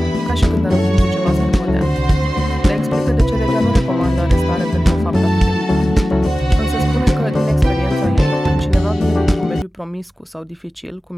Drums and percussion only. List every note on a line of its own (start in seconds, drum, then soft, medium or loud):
0.01 muted conga soft
0.15 open hi-hat medium
0.15 high conga medium
0.28 closed hi-hat soft
0.42 kick loud
0.42 snare loud
0.42 clap medium
0.42 closed hi-hat medium
0.57 muted conga soft
0.57 high conga medium
0.70 open hi-hat medium
0.70 low conga medium
0.85 closed hi-hat medium
0.98 kick loud
0.98 closed hi-hat medium
1.26 open hi-hat medium
1.40 closed hi-hat soft
1.40 high conga medium
1.53 kick loud
1.53 snare loud
1.53 clap medium
1.53 closed hi-hat medium
1.53 muted conga soft
1.81 open hi-hat medium
1.81 low conga medium
1.96 closed hi-hat medium
2.09 kick loud
2.09 closed hi-hat medium
2.09 low conga medium
2.23 muted conga soft
2.37 open hi-hat medium
2.37 high conga medium
2.51 closed hi-hat soft
2.64 kick loud
2.64 snare loud
2.64 clap medium
2.64 closed hi-hat medium
2.64 muted conga soft
2.78 muted conga soft
2.78 high conga medium
2.91 open hi-hat medium
2.91 low conga medium
3.07 closed hi-hat medium
3.20 kick loud
3.20 closed hi-hat medium
3.33 muted conga soft
3.48 open hi-hat medium
3.61 closed hi-hat soft
3.61 high conga medium
3.74 kick loud
3.74 snare loud
3.74 clap medium
3.74 closed hi-hat medium
3.74 muted conga soft
4.01 open hi-hat medium
4.01 low conga medium
4.18 closed hi-hat medium
4.29 kick loud
4.29 closed hi-hat medium
4.29 low conga medium
4.58 open hi-hat medium
4.58 high conga medium
4.73 closed hi-hat soft
4.86 kick loud
4.86 snare loud
4.86 clap medium
4.86 closed hi-hat medium
4.86 muted conga soft
5.00 high conga medium
5.13 open hi-hat medium
5.13 low conga medium
5.28 closed hi-hat medium
5.41 kick loud
5.41 closed hi-hat medium
5.69 open hi-hat medium
5.82 closed hi-hat soft
5.82 high conga medium
5.96 kick loud
5.96 snare loud
5.96 clap medium
5.96 closed hi-hat medium
5.96 muted conga soft
6.10 muted conga soft
6.23 open hi-hat medium
6.23 low conga medium
6.39 closed hi-hat medium
6.50 kick loud
6.50 closed hi-hat medium
6.50 muted conga soft
6.50 low conga medium
6.79 open hi-hat medium
6.79 high conga medium
6.93 closed hi-hat soft
7.06 kick loud
7.06 snare loud
7.06 clap loud
7.06 closed hi-hat medium
7.06 muted conga soft
7.20 high conga medium
7.34 open hi-hat medium
7.34 low conga medium
7.49 closed hi-hat medium
7.62 kick loud
7.62 closed hi-hat medium
7.62 muted conga soft
7.90 open hi-hat medium
8.04 closed hi-hat soft
8.04 high conga medium
8.18 kick loud
8.18 snare medium
8.45 mid tom medium
8.45 low conga medium
8.59 floor tom medium
8.73 kick loud
8.73 crash medium
8.73 low conga medium
9.01 open hi-hat medium
9.01 high conga medium
9.15 closed hi-hat soft
9.28 kick loud
9.28 snare loud
9.28 clap medium
9.28 closed hi-hat medium
9.43 muted conga soft
9.43 high conga medium
9.56 open hi-hat medium
9.56 low conga medium